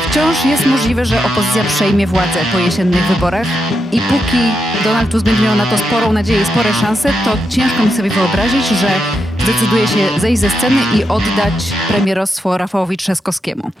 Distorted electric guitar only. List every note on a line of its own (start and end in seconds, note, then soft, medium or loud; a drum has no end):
0.07 0.58 E2 loud
0.59 0.84 D3 loud
0.85 1.06 E2 medium
1.10 1.62 B2 loud
1.63 1.88 D3 loud
1.89 2.09 E2 medium
2.15 2.40 E2 loud
2.41 2.66 A#2 loud
2.67 2.88 E2 medium
2.93 3.18 G2 loud
3.18 3.39 E2 medium
3.44 3.69 E2 loud
3.70 muted distorted electric guitar stroke medium
3.97 4.22 G2 loud
4.22 4.73 E2 loud
4.74 4.99 D3 loud
5.00 5.21 E2 medium
5.26 5.77 B2 loud
5.78 6.03 D3 medium
6.04 6.24 E2 medium
6.30 6.54 E2 loud
6.55 6.80 A#2 loud
6.82 7.02 E2 medium
7.08 7.32 G2 loud
7.33 7.53 E2 medium
7.59 7.83 E2 loud
7.85 muted distorted electric guitar stroke medium
8.10 8.35 G2 medium
8.36 8.87 E2 loud
8.87 9.12 D3 loud
9.13 9.34 E2 medium
9.39 9.89 B2 loud
9.90 10.15 D3 loud
10.17 10.37 E2 medium
10.43 10.67 E2 loud
10.68 10.93 A#2 loud
10.93 11.14 E2 medium
11.19 11.44 G2 loud
11.45 11.65 E2 medium
11.70 11.95 E2 loud
11.97 muted distorted electric guitar stroke medium